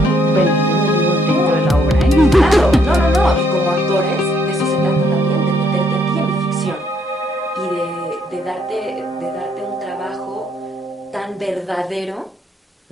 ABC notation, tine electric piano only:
X:1
M:4/4
L:1/8
Q:1/4=145
K:Cm
V:1 name="Tine electric piano"
[E,A,CA]8 | [E,G,CG]8- | [E,G,CG]6- [E,G,CG] [E,G,CG] | [D,G,B,G]8 |
z8 | z8 | z8 |]